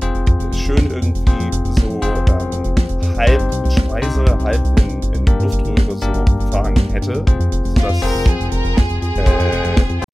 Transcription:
0.01 analog synth bass F1, tine electric piano C4 F4 G#4 C5, closed hi-hat
0.14 analog synth bass F1, closed hi-hat
0.26 analog synth bass F2, kick, closed hi-hat
0.39 analog synth bass F1, closed hi-hat
0.52 analog synth bass F1, closed hi-hat
0.64 analog synth bass F1, closed hi-hat
0.77 analog synth bass F2, kick, snare, closed hi-hat
0.89 analog synth bass F1, closed hi-hat
1.02 analog synth bass F2, closed hi-hat
1.14 analog synth bass F1, closed hi-hat
1.27 analog synth bass F1, tine electric piano C4 F4 G#4 C5, kick, closed hi-hat
1.40 analog synth bass F2, closed hi-hat
1.52 analog synth bass F1, closed hi-hat
1.65 analog synth bass F1, closed hi-hat
1.77 analog synth bass F1, kick, snare, closed hi-hat
1.89 analog synth bass F2, closed hi-hat
2.02 analog synth bass F1, tine electric piano C4 F4 G#4 C5, closed hi-hat
2.15 analog synth bass F1, closed hi-hat
2.27 analog synth bass F2, kick, closed hi-hat
2.40 analog synth bass F1, closed hi-hat
2.52 analog synth bass F1, closed hi-hat
2.64 analog synth bass F1, closed hi-hat
2.77 analog synth bass F2, kick, snare, closed hi-hat
2.89 analog synth bass F1, closed hi-hat
3.02 analog synth bass F2, closed hi-hat
3.14 analog synth bass F1, closed hi-hat
3.27 analog synth bass C2, tine electric piano C4 D#4 G4 C5, kick, closed hi-hat
3.39 analog synth bass G1, closed hi-hat
3.52 analog synth bass C2, closed hi-hat
3.65 analog synth bass C2, closed hi-hat
3.77 analog synth bass C2, kick, snare, closed hi-hat
3.89 analog synth bass G1, closed hi-hat
4.02 analog synth bass C2, tine electric piano C4 D#4 G4 C5, closed hi-hat
4.14 analog synth bass C2, closed hi-hat
4.27 analog synth bass G1, kick, closed hi-hat
4.40 analog synth bass C2, closed hi-hat
4.52 analog synth bass C2, closed hi-hat
4.64 analog synth bass C2, closed hi-hat
4.77 analog synth bass G1, kick, snare, closed hi-hat
4.89 analog synth bass C2, closed hi-hat
5.02 analog synth bass G1, closed hi-hat
5.14 analog synth bass C2, closed hi-hat
5.27 analog synth bass G1, tine electric piano A#3 D4 G4 A#4, kick, closed hi-hat
5.39 analog synth bass G2, closed hi-hat
5.52 analog synth bass G1, closed hi-hat
5.64 analog synth bass G1, closed hi-hat
5.77 analog synth bass G1, kick, snare, closed hi-hat
5.89 analog synth bass G2, closed hi-hat
6.01 analog synth bass G1, tine electric piano A#3 D4 G4 A#4, closed hi-hat
6.14 analog synth bass G1, closed hi-hat
6.27 analog synth bass G2, kick, closed hi-hat
6.40 analog synth bass G1, closed hi-hat
6.51 analog synth bass G1, closed hi-hat
6.64 analog synth bass G1, closed hi-hat
6.76 analog synth bass G2, kick, snare, closed hi-hat
6.89 analog synth bass G1, closed hi-hat
7.02 analog synth bass G2, closed hi-hat
7.14 analog synth bass G1, closed hi-hat
7.27 analog synth bass F1, tine electric piano C4 F4 G#4 C5, kick, closed hi-hat
7.39 analog synth bass F2, closed hi-hat
7.52 analog synth bass F1, closed hi-hat
7.64 analog synth bass F1, closed hi-hat
7.76 analog synth bass F1, violin section F4, kick, snare, closed hi-hat
7.89 analog synth bass F2, closed hi-hat
8.02 analog synth bass F1, tine electric piano C4 F4 G#4 C5, violin section A#4, closed hi-hat
8.15 analog synth bass F1, closed hi-hat
8.26 analog synth bass F2, violin section G#4, kick, closed hi-hat
8.40 analog synth bass F1, closed hi-hat
8.52 analog synth bass F1, violin section A#4, closed hi-hat
8.65 analog synth bass F1, closed hi-hat
8.77 analog synth bass F2, violin section G#4, kick, snare, closed hi-hat
8.89 analog synth bass F1, closed hi-hat
9.02 analog synth bass F2, violin section G#4, closed hi-hat
9.14 analog synth bass F1, closed hi-hat
9.26 analog synth bass F1, tine electric piano C4 F4 G#4 C5, kick, closed hi-hat
9.40 analog synth bass F2, closed hi-hat
9.52 analog synth bass F1, closed hi-hat
9.64 analog synth bass F1, closed hi-hat
9.77 analog synth bass F1, kick, snare, closed hi-hat
9.89 analog synth bass F2, closed hi-hat

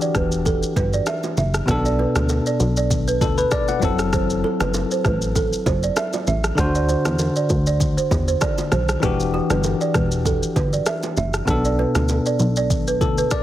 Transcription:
Already playing: tine electric piano E3 D4 F#4 G4
0.01 balafon D5, shaker
0.15 analog synth bass E1, balafon B4, kick, cross-stick, high bongo, shaker
0.32 shaker
0.45 balafon A4, kick, low conga, shaker
0.63 shaker
0.76 analog synth bass G1, balafon B4, kick, low bongo, shaker
0.93 balafon D5, shaker
1.06 balafon E5, cross-stick, high bongo, shaker
1.23 low bongo, shaker
1.37 analog synth bass F#1, balafon E5, low conga, shaker
1.54 cross-stick, shaker
1.66 analog synth bass B1, tine electric piano B2 B3 D4, kick, cross-stick, low conga, shaker
1.71 tine electric piano A4
1.85 balafon D5, shaker
1.99 balafon B4, low bongo
2.16 analog synth bass D2, cross-stick, low bongo, shaker
2.29 high bongo, shaker
2.46 balafon D5, shaker
2.60 analog synth bass B1, high bongo, shaker
2.77 balafon D5, shaker
2.90 kick, low conga, shaker
3.08 balafon B4, shaker
3.21 analog synth bass D2, tine electric piano A4, kick, low bongo, shaker
3.38 tine electric piano B4, balafon B4, shaker
3.51 tine electric piano D5, balafon D5, kick, cross-stick, high bongo, shaker
3.68 tine electric piano F#5, low bongo, shaker
3.80 analog synth bass F#1, tine electric piano F#3 C4 E4, balafon C5, kick, low conga, shaker
3.85 tine electric piano A4
3.99 cross-stick, shaker
4.13 balafon C5, kick, cross-stick, low conga, shaker
4.30 shaker
4.44 balafon A4, low bongo
4.60 analog synth bass F#1, balafon B4, cross-stick, low bongo, shaker
4.74 high bongo, shaker
4.91 balafon C5, shaker
5.04 analog synth bass A1, balafon B4, kick, cross-stick, high bongo, shaker
5.22 shaker
5.35 balafon A4, kick, low conga, shaker
5.53 shaker
5.66 analog synth bass F#1, balafon C5, kick, low bongo, shaker
5.83 balafon D5, shaker
5.96 balafon E5, cross-stick, high bongo, shaker
6.13 low bongo, shaker
6.27 analog synth bass A1, balafon E5, low conga, shaker
6.44 cross-stick, shaker
6.55 analog synth bass D2, tine electric piano D3 D4 F#4, kick, cross-stick, low conga, shaker
6.60 tine electric piano C5
6.75 balafon D5, shaker
6.89 balafon C5, low bongo, shaker
7.05 analog synth bass E2, cross-stick, low bongo, shaker
7.19 high bongo, shaker
7.36 balafon D5, shaker
7.49 analog synth bass D2, kick, high bongo, shaker
7.66 balafon D5, shaker
7.80 kick, low conga, shaker
7.97 balafon C5, shaker
8.11 analog synth bass E2, kick, low bongo, shaker
8.28 balafon C5, shaker
8.41 balafon D5, kick, cross-stick, high bongo, shaker
8.58 low bongo, shaker
8.72 analog synth bass B1, balafon C5, cross-stick, low conga, shaker
8.89 cross-stick, shaker
9.00 analog synth bass E1, tine electric piano E3 D4 F#4, balafon B4, kick, cross-stick, low conga, shaker
9.05 tine electric piano G4
9.20 shaker
9.34 balafon G4, low bongo
9.50 analog synth bass G1, balafon B4, cross-stick, low bongo, shaker
9.64 high bongo, shaker
9.81 balafon D5, shaker
9.94 analog synth bass E1, balafon B4, kick, cross-stick, high bongo, shaker
10.12 shaker
10.25 balafon A4, kick, low conga, shaker
10.43 shaker
10.56 analog synth bass G1, balafon B4, kick, low bongo, shaker
10.73 balafon D5, shaker
10.86 balafon E5, cross-stick, high bongo, shaker
11.03 low bongo, shaker
11.17 analog synth bass F#1, balafon E5, low conga, shaker
11.34 cross-stick, shaker
11.45 analog synth bass B1, tine electric piano B2 B3 D4, kick, cross-stick, low conga, shaker
11.50 tine electric piano A4
11.65 balafon D5, shaker
11.79 balafon B4, low bongo
11.95 analog synth bass D2, cross-stick, low bongo, shaker
12.09 high bongo, shaker
12.26 balafon D5, shaker
12.39 analog synth bass B1, high bongo, shaker
12.56 balafon D5, shaker
12.70 kick, low conga, shaker
12.88 balafon B4, shaker
13.01 analog synth bass D2, tine electric piano A4, kick, low bongo, shaker
13.18 balafon B4, shaker
13.31 tine electric piano D5, balafon D5, kick, cross-stick, high bongo, shaker

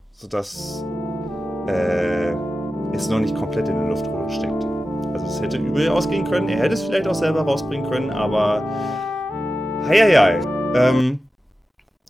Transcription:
0.54 tuba D2, euphonium F3, trombone section A3, french horn section F4, flugelhorn A4
0.91 euphonium E3
1.28 euphonium D3, trombone section A#3, flugelhorn G4
1.65 euphonium G3
2.01 euphonium F3, trombone section A3, french horn section D4, flugelhorn F4
2.71 euphonium E3, trombone section G3, french horn section D4, flugelhorn A4
3.08 trombone section A3
3.44 euphonium D3, french horn section F4, flugelhorn A4
3.79 french horn section E4
4.15 flugelhorn G4
4.50 flugelhorn F4
4.84 tuba D2, euphonium F3, trombone section A3, french horn section D4, flugelhorn A4
5.20 euphonium F3
5.56 euphonium E3, flugelhorn A4
6.28 tuba A#1, euphonium D3, trombone section G3
6.63 euphonium D3
6.99 tuba A1, euphonium E3, trombone section A3, flugelhorn G4
7.72 euphonium C#3, trombone section A3, french horn section C#4, flugelhorn A4
8.10 trombone section G3
8.49 euphonium C#3, trombone section A3, french horn section C#4, flugelhorn G4
9.30 tuba D2, euphonium F3, trombone section D4, french horn section F4, flugelhorn A4
10.44 flugelhorn D5
10.82 flugelhorn C5

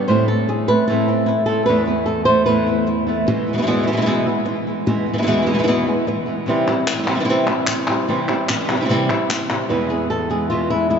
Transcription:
0.08 nylon-string guitar A2 E3 A3 C4 E4 C5
0.28 nylon-string guitar A3 C4 E4 A4
0.48 nylon-string guitar G#4, muted nylon-string guitar stroke
0.68 nylon-string guitar A3 C4 E4 B4
0.88 nylon-string guitar A2 E3 A3 C4 E4 A4
1.08 nylon-string guitar A3 C4 E4
1.26 nylon-string guitar E4, muted nylon-string guitar stroke
1.46 nylon-string guitar A3 C4 E4 A4
1.66 nylon-string guitar E2 A2 E3 A3 B3 B4
1.70 nylon-string guitar E4
1.86 nylon-string guitar A3 B3 E4
1.90 nylon-string guitar E3
2.06 nylon-string guitar A4, muted nylon-string guitar stroke
2.25 nylon-string guitar E3 A3 B3 E4 C5
2.46 nylon-string guitar E2 A2 E3 A3 B3 E4 B4
2.66 nylon-string guitar E3 A3 B3 E4
2.87 nylon-string guitar E4, muted nylon-string guitar stroke
3.07 nylon-string guitar E3 A3 B3 E4
3.27 nylon-string guitar E2 B2 E3 G#3 B3 E4, muted nylon-string guitar stroke
3.47 nylon-string guitar E3 G#3 B3 E4
3.53 nylon-string guitar B2 E3 G#3 B3 E4
3.58 nylon-string guitar B2 E3 G#3 B3 E4
3.62 nylon-string guitar B2 E3 G#3 B3 E4
3.67 nylon-string guitar E2 B2 E3 G#3 B3 E4
3.78 nylon-string guitar B2 E3 G#3 B3 E4
3.82 nylon-string guitar B2 E3 G#3 B3 E4
3.87 nylon-string guitar E2 B2 E3 G#3 B3 E4
3.92 nylon-string guitar B2 E3 G#3 B3 E4
3.97 nylon-string guitar B2 E3 G#3 B3 E4
4.01 nylon-string guitar B2 E3 G#3 B3 E4
4.06 nylon-string guitar E2 B2 E3 G#3 B3 E4, muted nylon-string guitar stroke
4.27 nylon-string guitar E3 G#3 B3 E4
4.45 nylon-string guitar E3 G#3 B3 E4, muted nylon-string guitar stroke
4.67 nylon-string guitar E3 G#3 B3 E4
4.86 nylon-string guitar E2 B2 E3 G#3 B3 E4, muted nylon-string guitar stroke
5.06 nylon-string guitar E3 G#3 B3 E4
5.13 nylon-string guitar B2 E3 G#3 B3 E4
5.18 nylon-string guitar B2 E3 G#3 B3 E4
5.22 nylon-string guitar B2 E3 G#3 B3 E4
5.27 nylon-string guitar E2 B2 E3 G#3 B3 E4
5.37 nylon-string guitar B2 E3 G#3 B3 E4
5.42 nylon-string guitar B2 E3 G#3 B3 E4
5.46 nylon-string guitar E2 B2 E3 G#3 B3 E4
5.54 nylon-string guitar B2 E3 G#3 B3 E4
5.59 nylon-string guitar B2 E3 G#3 B3 E4
5.63 nylon-string guitar B2 E3 G#3 B3 E4, muted nylon-string guitar stroke
5.68 nylon-string guitar E2 B2 E3 G#3 B3 E4
5.86 nylon-string guitar E3 G#3 B3 E4
6.06 nylon-string guitar E3 G#3 B3 E4, muted nylon-string guitar stroke
6.26 nylon-string guitar E3 G#3 B3 E4
6.46 nylon-string guitar C3 E3 G3 C4 E4
6.67 nylon-string guitar G3 C4 E4
6.87 nylon-string guitar G3 C4 E4, muted nylon-string guitar stroke, clap
6.94 nylon-string guitar E3 G3 C4 E4
6.98 nylon-string guitar E3 G3 C4 E4
7.03 nylon-string guitar E3 G3 C4 E4
7.07 nylon-string guitar C3 E3 G3 C4 E4, clap
7.15 nylon-string guitar E3 G3 C4 E4
7.20 nylon-string guitar E3 G3 C4 E4
7.25 nylon-string guitar E3 G3 C4 E4, muted nylon-string guitar stroke
7.29 nylon-string guitar C3 E3 G3 C4 E4
7.47 nylon-string guitar G3 C4 E4, clap
7.67 nylon-string guitar E3 G3 C4 E4, muted nylon-string guitar stroke, clap
7.87 nylon-string guitar G3 C4 E4, clap
8.08 nylon-string guitar C3 E3 G3 C4 E4
8.28 nylon-string guitar G3 C4 E4, clap
8.48 nylon-string guitar G3 C4 E4, muted nylon-string guitar stroke, clap
8.55 nylon-string guitar E3 G3 C4 E4
8.60 nylon-string guitar E3 G3 C4 E4
8.64 nylon-string guitar E3 G3 C4 E4
8.69 nylon-string guitar C3 E3 G3 C4 E4, clap
8.76 nylon-string guitar E3 G3 C4 E4
8.81 nylon-string guitar E3 G3 C4 E4
8.85 nylon-string guitar E3 G3 C4 E4, muted nylon-string guitar stroke
8.89 nylon-string guitar C3 E3 G3 C4 E4
9.09 nylon-string guitar G3 C4 E4, clap
9.29 nylon-string guitar E3 G3 C4 E4, muted nylon-string guitar stroke, clap
9.50 nylon-string guitar G3 C4 E4, clap
9.69 nylon-string guitar E2 B2 E3 G#3 B3 E4 B4
9.89 nylon-string guitar E3 G#3 B3 E4 G#4
10.10 nylon-string guitar A4, muted nylon-string guitar stroke
10.30 nylon-string guitar E3 G#3 B3 E4 G#4
10.50 nylon-string guitar E2 B2 E3 G#3 B3 E4 F4
10.70 nylon-string guitar E3 G#3 B3 E4
10.90 nylon-string guitar G#3 E4, muted nylon-string guitar stroke

